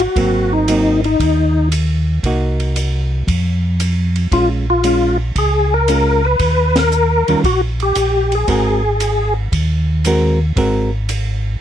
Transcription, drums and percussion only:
0.16 kick soft
0.16 ride medium
0.68 hi-hat pedal medium
0.68 ride medium
1.04 ride soft
1.20 kick soft
1.20 ride medium
1.72 hi-hat pedal soft
1.72 ride medium
2.23 kick soft
2.23 ride medium
2.60 ride soft
2.76 hi-hat pedal soft
2.76 ride medium
3.28 kick soft
3.28 ride medium
3.80 hi-hat pedal medium
3.80 ride medium
4.16 ride soft
4.32 kick soft
4.32 ride medium
4.84 hi-hat pedal medium
4.84 ride medium
5.36 kick soft
5.36 ride medium
5.88 hi-hat pedal medium
5.88 ride medium
6.39 kick soft
6.39 ride medium
6.76 snare medium
6.76 ride medium
6.92 hi-hat pedal medium
7.28 ride soft
7.44 kick soft
7.44 ride medium
7.80 ride soft
7.95 hi-hat pedal medium
7.95 ride medium
8.32 ride soft
8.48 kick soft
8.48 ride medium
9.00 hi-hat pedal medium
9.00 ride medium
9.52 kick soft
9.52 ride medium
10.05 hi-hat pedal medium
10.05 ride medium
10.57 kick soft
10.57 ride medium
11.09 hi-hat pedal medium
11.09 ride medium

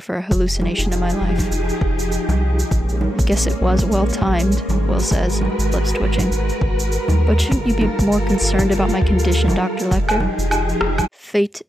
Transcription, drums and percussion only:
0.31 kick loud
0.31 cabasa soft
0.49 cabasa soft
0.61 high conga medium
0.79 cabasa medium
0.92 cabasa soft
1.09 cabasa soft
1.39 kick soft
1.39 high conga medium
1.39 cabasa medium
1.52 cabasa soft
1.69 cabasa soft
1.81 kick loud
1.99 cabasa medium
2.12 cabasa soft
2.29 high conga medium
2.29 cabasa soft
2.59 cabasa medium
2.71 kick loud
2.71 cabasa medium
2.89 cabasa soft
3.01 high conga medium
3.19 kick loud
3.19 cabasa medium
3.32 cabasa medium
3.49 cabasa soft
3.79 kick medium
3.79 high conga medium
3.79 cabasa medium
3.92 cabasa medium
4.09 cabasa soft
4.21 kick medium
4.39 cabasa medium
4.52 cabasa medium
4.69 high conga medium
4.69 cabasa soft
4.99 cabasa medium
5.11 kick loud
5.11 cabasa medium
5.29 cabasa soft
5.41 high conga medium
5.59 cabasa medium
5.72 cabasa medium
5.89 cabasa soft
6.19 kick soft
6.19 high conga medium
6.19 cabasa medium
6.32 cabasa medium
6.49 cabasa soft
6.61 kick loud
6.79 cabasa medium
6.92 cabasa medium
7.08 high conga medium
7.08 cabasa soft
7.39 cabasa medium
7.51 kick loud
7.51 cabasa soft
7.69 cabasa soft
7.81 high conga medium
7.99 kick loud
7.99 cabasa medium
8.12 cabasa medium
8.29 cabasa soft
8.58 kick medium
8.58 high conga medium
8.58 cabasa medium
8.72 cabasa medium
8.89 cabasa soft
9.01 kick medium
9.19 cabasa medium
9.32 cabasa medium
9.48 high conga medium
9.48 cabasa soft
9.79 cabasa medium
9.91 kick loud
9.91 cabasa soft
10.09 cabasa soft
10.09 low woodblock medium
10.20 high conga medium
10.39 cabasa medium
10.51 cabasa soft
10.51 low woodblock medium
10.69 cabasa soft
10.81 cross-stick medium
10.98 kick soft
10.98 high conga medium
10.98 cabasa medium
10.98 low woodblock medium

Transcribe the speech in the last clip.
for a hallucination in my life. I guess it was well timed, Will says, lips twitching. But shouldn't you be more concerned about my condition, Dr. Lecter? Fate